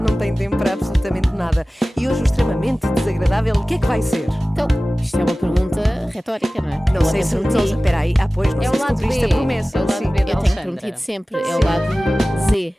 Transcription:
0.08 0.43 A#1 loud
0.08 0.31 D4 medium
0.08 0.31 F4 medium
0.08 0.31 A4 medium
0.08 0.31 C5 medium
0.08 kick loud
0.08 closed hi-hat medium
0.36 closed hi-hat medium
0.52 0.63 C2 medium
0.52 1.12 D4 medium
0.52 1.12 F4 medium
0.52 1.12 A4 medium
0.52 1.12 C5 medium
0.66 snare loud
0.66 closed hi-hat medium
0.81 0.92 A#1 medium
0.94 kick medium
0.94 closed hi-hat medium
1.10 1.21 A1 medium
1.24 1.47 A#1 medium
1.24 kick loud
1.24 closed hi-hat medium
1.52 kick medium
1.52 closed hi-hat medium
1.81 snare loud
1.81 closed hi-hat medium
1.97 2.08 D2 medium
2.10 2.22 F#1 medium
2.10 2.24 D4 medium
2.10 2.24 F4 medium
2.10 2.24 A4 medium
2.10 2.25 C5 medium
2.10 closed hi-hat medium
2.25 2.36 G1 medium
2.25 kick medium
2.38 2.74 G#1 loud
2.38 2.61 D#4 medium
2.38 2.62 G4 medium
2.38 2.62 A#4 medium
2.38 2.62 C5 loud
2.38 kick loud
2.38 closed hi-hat medium
2.67 closed hi-hat medium
2.83 2.94 C2 medium
2.83 3.35 D#4 medium
2.83 3.35 G4 medium
2.83 3.35 A#4 medium
2.83 3.35 C5 medium
2.97 3.26 G#1 medium
2.97 snare loud
2.97 closed hi-hat medium
3.26 3.49 A#1 loud
3.26 kick medium
3.26 closed hi-hat medium
3.54 3.77 G#1 medium
3.54 kick loud
3.54 closed hi-hat medium
3.82 4.06 A#1 medium
3.82 4.28 D#4 medium
3.82 4.28 G4 medium
3.82 4.29 A#4 medium
3.82 4.29 C5 loud
3.82 kick medium
3.82 closed hi-hat medium
4.12 snare loud
4.12 closed hi-hat medium
4.27 4.38 G#1 medium
4.41 4.53 G#1 medium
4.41 closed hi-hat medium
4.56 4.67 A1 medium
4.69 5.05 A#1 loud
4.69 4.92 D4 medium
4.69 4.92 F4 medium
4.69 4.92 A4 medium
4.69 4.93 C5 loud
4.69 kick loud
4.69 closed hi-hat medium
4.98 closed hi-hat medium
5.13 5.25 C2 medium
5.13 5.73 D4 medium
5.13 5.73 F4 medium
5.13 5.73 A4 medium
5.13 5.74 C5 loud
5.27 snare loud
5.27 closed hi-hat medium
5.43 5.53 A#1 medium
5.56 kick loud
5.56 closed hi-hat medium
5.72 5.82 A1 medium
5.85 6.08 A#1 medium
5.85 kick loud
5.85 closed hi-hat medium
6.00 closed hi-hat soft
6.14 closed hi-hat medium
6.42 6.57 C6 medium
6.42 snare loud
6.42 closed hi-hat medium
6.58 6.69 D2 medium
6.58 6.71 A#5 medium
6.71 6.84 F#1 medium
6.71 6.86 G5 medium
6.71 closed hi-hat medium
6.87 6.98 G1 medium
6.87 7.14 F5 medium
6.87 kick medium
7.00 7.36 G#1 loud
7.00 7.23 D#4 medium
7.00 7.23 G4 medium
7.00 7.24 A#4 medium
7.00 7.24 C5 loud
7.00 kick loud
7.00 closed hi-hat medium
7.29 closed hi-hat medium
7.44 7.59 C2 medium
7.44 7.96 D#4 medium
7.44 7.97 G4 medium
7.44 7.97 A#4 medium
7.44 7.97 C5 loud
7.58 7.87 G#1 medium
7.58 snare loud
7.58 closed hi-hat medium
7.87 8.16 A#1 loud
7.87 kick loud
7.87 closed hi-hat medium
8.16 8.39 G#1 medium
8.16 kick loud
8.16 closed hi-hat medium
8.31 closed hi-hat soft
8.44 8.68 A#1 medium
8.44 8.90 D#4 medium
8.44 8.90 G4 medium
8.44 8.90 A#4 medium
8.44 8.90 C5 medium
8.44 kick medium
8.44 closed hi-hat medium
8.73 snare loud
8.73 closed hi-hat medium
8.89 9.00 G#1 medium
9.01 9.15 D#1 loud
9.01 closed hi-hat medium
9.17 9.28 E1 medium
9.30 9.66 F1 loud
9.30 9.54 D#4 medium
9.30 9.54 G4 medium
9.30 9.54 A4 medium
9.30 9.54 C5 medium
9.30 kick loud
9.30 closed hi-hat medium
9.60 closed hi-hat medium
9.74 9.86 A1 medium
9.74 10.34 D#4 medium
9.74 10.35 G4 medium
9.74 10.35 A4 medium
9.74 10.35 C5 medium
9.89 10.03 F5 medium
9.89 snare loud
9.89 closed hi-hat medium
10.04 10.15 G1 medium
10.04 10.17 A5 medium
10.17 10.32 G5 medium
10.17 kick medium
10.17 closed hi-hat medium
10.33 10.44 F1 medium
10.33 10.60 F5 medium
10.46 kick loud
10.46 crash medium
11.34 11.64 C5 medium
11.61 11.97 G#1 loud
11.61 12.54 C3 medium
11.61 12.54 G#3 medium
11.61 11.84 D#4 medium
11.61 11.85 G4 medium
11.61 12.54 G4 loud
11.61 11.85 A#4 medium
11.61 11.85 C5 medium
11.61 11.93 D#5 loud
11.61 kick loud
11.61 crash medium
11.90 12.49 G5 loud
11.90 closed hi-hat medium
12.06 12.17 C2 medium
12.06 12.36 D#4 medium
12.06 12.36 G4 medium
12.06 12.36 A#4 medium
12.06 12.36 C5 medium
12.19 12.49 G#1 medium
12.19 snare loud
12.19 closed hi-hat medium
12.19 tambourine medium
12.48 12.54 A#1 loud
12.48 kick loud
12.48 closed hi-hat medium

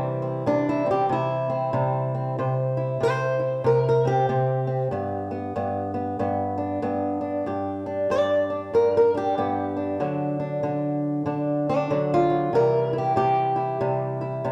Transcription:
0.00 0.46 C3 medium
0.00 2.34 E3 soft
0.00 1.74 G3 soft
0.00 0.22 C4 soft
0.00 0.69 E4 soft
0.22 0.47 C4 soft
0.46 1.09 C3 medium
0.46 0.86 D4 medium
0.69 0.90 E4 medium
0.86 1.48 C4 soft
0.91 1.11 G4 medium
1.09 1.72 C3 medium
1.09 2.39 E4 medium
1.50 2.13 C4 medium
1.73 2.34 C3 medium
1.73 4.05 G3 medium
2.15 2.36 C4 soft
2.39 2.99 C3 medium
2.39 3.02 C5 soft
2.77 3.38 E4 soft
3.00 3.63 C3 medium
3.00 3.66 C5 medium
3.40 4.07 E4 soft
3.64 4.28 C3 medium
3.64 3.87 A#4 medium
3.89 4.09 A#4 medium
4.05 4.28 C4 soft
4.05 6.57 G4 loud
4.29 4.90 C3 medium
4.29 4.66 C4 medium
4.67 4.89 C4 soft
4.91 5.55 G2 medium
4.91 5.31 B3 soft
5.31 5.56 B3 soft
5.56 6.19 G2 medium
5.56 5.94 B3 soft
5.94 6.19 B3 soft
6.19 6.81 G2 medium
6.19 6.82 B3 medium
6.58 7.20 D4 soft
6.82 7.44 G2 medium
6.82 7.44 B3 soft
7.21 7.86 D4 soft
7.46 8.09 G2 medium
7.46 8.74 G4 soft
7.86 8.50 D4 soft
8.10 8.72 G2 medium
8.10 8.75 D5 medium
8.50 9.13 D4 soft
8.73 9.37 G2 medium
8.73 8.96 A#4 medium
8.97 9.17 A#4 medium
9.15 9.75 D4 soft
9.15 10.02 G4 medium
9.38 9.99 G2 medium
9.38 9.99 B3 soft
9.77 9.99 D4 soft
10.00 10.62 D3 medium
10.00 11.90 F#3 soft
10.00 10.39 D4 soft
10.40 10.63 D4 soft
10.63 11.24 D3 medium
10.63 11.25 D4 soft
11.26 11.89 D3 medium
11.26 11.68 D4 soft
11.69 12.13 D4 medium
11.90 12.52 D3 medium
11.90 12.29 F#3 soft
12.14 12.55 F4 medium
12.30 12.52 F#3 soft
12.53 13.15 C3 medium
12.53 14.52 E3 soft
12.53 13.80 G3 soft
12.53 12.92 E4 soft
12.53 12.98 A#4 medium
12.93 13.55 E4 soft
12.98 13.16 G4 medium
13.16 13.79 C3 medium
13.16 14.52 G4 loud
13.56 14.20 E4 soft
13.81 14.43 C3 medium
13.81 14.44 G3 medium
14.21 14.52 E4 soft
14.45 14.52 C3 medium
14.45 14.52 G3 soft

